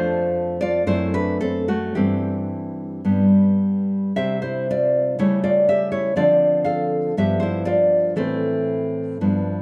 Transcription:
nylon-string guitar
Already playing: F2 A3 D4 F4 C5
0.61 F4 D5
0.87 F#2 A3 C4 E4 C5
1.14 D4 B4
1.41 C4 A4
1.68 A3 F#4
1.95 G2 E3 C4 G4
3.05 G2 G3 B3
4.16 C3 G3 C4 G4 E5
4.42 E4 C5
4.71 F4 D5
5.19 C#3 G3 A3 E4 C#5
5.44 F4 D5
5.69 G4 E5
5.92 E4 C#5
6.16 D3 F3 C4 F4 D5
6.64 A4 F5
7.17 G2 F3 B3 G4 E5
7.40 E4 C5
7.65 F4 D5
8.16 A2 E3 C4 A4
9.21 G2 F3 B3

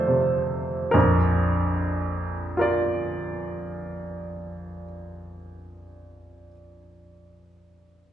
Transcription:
grand piano
Already playing: F2 D#3 F3 A3 F4 A4 C5
0.07 C3
0.91 A#1 F2 A#4
2.57 F4 A#4
2.61 D5

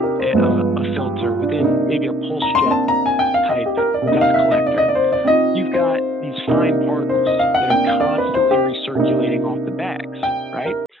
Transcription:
upright piano
Already playing: C3 A#3 D4 D#4 G4
0.03 A#4
0.19 C5
0.33 G2 F3 G#3 B3
0.98 G4
1.21 F4
1.42 D4
1.59 C3 A#3 D4
1.64 D#4
2.42 A#5
2.55 C6
2.65 A#3 C4 D4
2.71 A5
2.88 A#5
3.06 G#5
3.19 G5
3.34 F5
3.49 D#5
3.66 G4
3.77 A#4
3.94 D5
4.02 C3 A#3
4.07 D#5
4.12 D#4
4.21 F5
4.34 E5
4.51 D#5
4.67 D5
4.78 D#5
4.88 D5
4.95 C5
5.13 D5
5.24 C4 D#4 D#5
5.28 F4
5.74 C5
6.47 C3 A#3 D4 D#4
7.09 C5
7.27 D#5
7.39 F5
7.55 F#5
7.69 A#3 C4 G5
7.73 D4
7.87 F5
8.00 D5
8.18 B4
8.34 C5
8.51 G4
8.95 C3 A#3 D4
9.00 D#4
10.23 G5
10.66 A#4

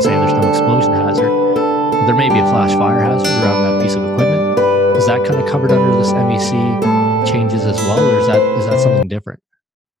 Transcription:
steel-string acoustic guitar
0.05 D3 G3 D4 G4 A4
0.42 A4
0.80 G4
1.17 D3 B4
1.56 A4
1.92 A4
2.30 G2 G3 D4 G4
2.68 D4
3.05 C4
3.24 D4
3.42 G3 B4
3.80 D5
4.18 D4 D5
4.56 G2 B4
4.95 B4
5.32 A4
5.69 G3 B4
6.08 G4
6.44 G4
6.82 A2 A4
7.22 C4
7.59 D4
7.78 E4
7.96 A2 B4
8.33 C5
8.71 C3 C5

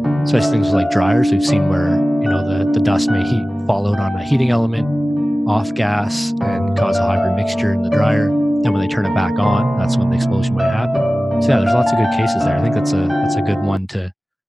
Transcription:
harp
Already playing: C5 D5
0.04 D2
0.37 A3 E5
0.72 D4 F5
1.09 A3
1.47 D2 D5
1.86 A#3 E5
2.25 D4 F#5
2.67 A#3
3.07 G2 F#5
3.49 A#3
3.92 E4 G5
4.31 A#3
4.74 D3
5.16 A#3
5.58 E4
5.99 A#3
6.41 G2
6.77 A#3 D5
6.95 F5
7.15 A4 E5
7.53 A#3
7.92 D3 D5
8.29 A#3
8.65 A4
9.04 A#3 A#4
9.43 C2 C5
9.83 A#3
10.21 E4
10.59 A#3 E5
10.94 G2 D5
11.31 A#3
11.49 E5
11.66 E4 F5
11.86 A5
12.03 A#3 G5
12.21 F5
12.40 D2 E5
12.76 C4
13.10 F4 G5
13.48 C4

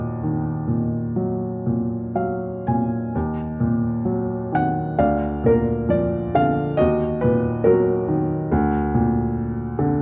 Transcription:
felt piano
Already playing: D#2 A#2 F#4 D#5
0.23 D#3
0.67 A#2
1.16 F#3
1.66 A#2
2.15 F#3 F5
2.67 A#2 G#5
3.15 D#2
3.60 A#2
4.05 F#3
4.52 D#3 F#5
4.98 D2 D5 F5
5.44 A#2 A#4
5.89 F3 D5
6.35 D3 F5
6.77 D#2 F#4 D#5
7.21 A#2 B4
7.64 F#3 F#4 A#4
8.08 D#3
8.52 D2
8.94 A#2
9.79 D3

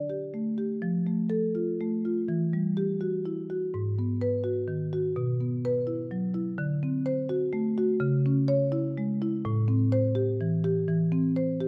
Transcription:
marimba
Already playing: D3 D5
0.10 G4
0.34 A3
0.58 G4
0.82 F3
1.07 A3
1.30 A4
1.55 F4
1.81 A3
2.05 F4
2.28 E3
2.53 G3
2.77 G4
3.01 F#4
3.26 E4
3.50 F#4
3.74 G#2
3.99 B3
4.21 B4
4.44 F#4
4.68 D#3
4.93 F#4
5.16 B2
5.40 B3
5.65 B4
5.87 E4
6.11 F#3
6.34 E4
6.58 D3
6.83 C4
7.06 C5
7.29 F#4
7.53 A3
7.78 F#4
8.00 C#3
8.26 C#4
8.48 C#5
8.72 E4
8.98 G#3
9.22 E4
9.45 A2
9.68 C4
9.92 C5
10.15 G4
10.41 E3
10.64 G4
10.88 E3
11.12 C4
11.36 C5
11.60 G4

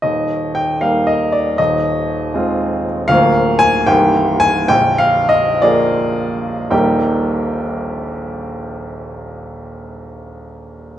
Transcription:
grand piano
0.02 D#1 D#2 D#5
0.55 G5
0.81 G3 A#3 D#4 F5
1.07 D#5
1.32 D5
1.58 D#1 D#2 D#5
2.34 G#3 C4 F4
3.08 D1 D2 F3 A#3 A#4 F5
3.59 G#5
3.87 C1 C2 D#3 A#3 G4 G5
4.40 G#5
4.68 A#0 A#1 G5
4.98 F5
5.29 D#5
5.62 F3 A#3 G#4 D5
6.71 D#1 A#1 G3 A#3 D#4 G4 G5

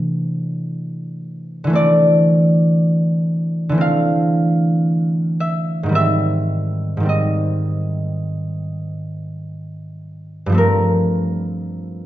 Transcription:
harp
Already playing: C3 E3 A3 D4 C5 D5
1.64 D3 E3
1.70 A3 C4
1.75 D5
3.69 D3 E3
3.74 A3 C4
3.81 F5
5.40 E5
5.83 G#2 D#3
5.89 G3 C4
5.95 E5
6.97 G#2 D#3
7.03 G3 C4
7.09 D#5
10.46 G2 F3
10.52 A3 C4
10.58 A#4

